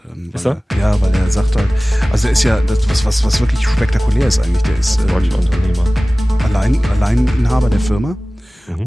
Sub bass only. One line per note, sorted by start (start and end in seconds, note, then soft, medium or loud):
0.82 0.92 A1 medium
0.93 1.03 A1 loud
1.04 1.15 A1 medium
1.26 1.36 A1 medium
1.37 1.47 A1 loud
1.48 1.58 A1 medium
1.70 1.80 A1 medium
1.80 1.91 A1 loud
1.92 2.02 A1 medium
2.14 2.24 A1 medium
2.24 2.35 A1 loud
2.35 2.46 A1 medium
2.57 2.67 A1 medium
2.68 2.79 A1 loud
2.79 2.90 A1 medium
3.01 3.11 A1 medium
3.12 3.22 A1 loud
3.23 3.34 A1 medium
3.45 3.55 A1 medium
3.56 3.66 A1 loud
3.67 3.77 A1 medium
3.89 3.99 A1 medium
3.99 4.10 A1 loud
4.11 4.21 A1 medium
4.32 4.43 A1 medium
4.43 4.54 A1 loud
4.54 4.65 A1 medium
4.76 4.86 A1 medium
4.87 4.98 A1 loud
4.98 5.09 A1 medium
5.20 5.30 A1 medium
5.31 5.41 A1 loud
5.42 5.53 A1 medium
5.64 5.74 A1 medium
5.75 5.85 A1 loud
5.86 5.96 A1 medium
6.08 6.18 A1 medium
6.18 6.29 A1 loud
6.30 6.40 A1 medium
6.51 6.62 A1 medium
6.62 6.73 A1 medium
6.73 6.84 A1 medium
6.95 7.05 A1 medium
7.06 7.17 A1 loud
7.17 7.28 A1 medium
7.39 7.49 A1 medium
7.50 7.60 A1 loud
7.61 7.71 A1 medium
7.72 7.92 A1 loud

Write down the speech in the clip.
Ähm, Ist weil er? Ja, weil er sagt halt, also er ist ja, das, was, was, was wirklich spektakulär ist eigentlich, der ist Als deutscher ähm, Unternehmer. allein, allein Inhaber der Firma Mhm.